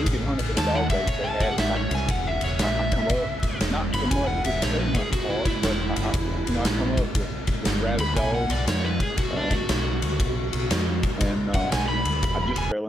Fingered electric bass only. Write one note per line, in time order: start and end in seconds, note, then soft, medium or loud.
0.07 0.37 A1 medium
0.39 0.56 A1 medium
0.57 0.88 D#2 medium
1.58 1.89 A1 medium
1.91 2.08 C2 loud
2.09 2.40 E1 medium
2.42 2.58 E1 medium
2.59 2.90 A#1 medium
3.61 3.91 E1 medium
3.94 4.10 G1 loud
4.11 4.42 E1 loud
4.44 4.61 E1 medium
4.63 4.93 A#1 medium
5.64 5.94 E1 medium
5.97 6.13 G1 loud
6.14 6.44 E1 medium
6.47 6.64 E1 medium
6.65 6.95 A#1 medium
7.66 7.97 G1 medium
7.98 8.15 D2 loud
8.17 8.47 B1 medium
8.49 8.66 B1 medium
8.67 8.98 F2 medium
9.70 10.00 B1 medium
10.02 10.19 D2 medium
10.20 10.50 B1 loud
10.53 10.70 B1 medium
10.71 11.01 F2 loud
11.73 12.04 B1 medium
12.06 12.22 D2 loud
12.23 12.54 E1 loud
12.56 12.72 E1 medium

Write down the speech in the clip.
you could hunt it with a dog, they they had it, and I just I, I come up not so much with the coon hunting part, but I, I you know I come up with with rabbit dogs, um, and uh, I just fell